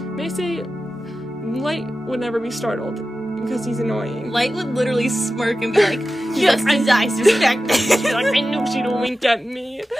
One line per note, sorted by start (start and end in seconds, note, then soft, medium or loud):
0.00 0.23 D3 medium
0.00 0.22 F#3 medium
0.00 0.23 A3 medium
0.00 1.49 C#4 medium
0.00 9.07 F#4 medium
0.00 2.76 A4 medium
0.23 7.50 D3 medium
0.23 9.07 D3 medium
0.23 9.07 A3 medium
0.51 9.07 A3 medium
1.68 9.07 E4 medium
7.95 9.07 C5 medium
8.43 9.07 B4 medium
8.54 9.07 F#5 medium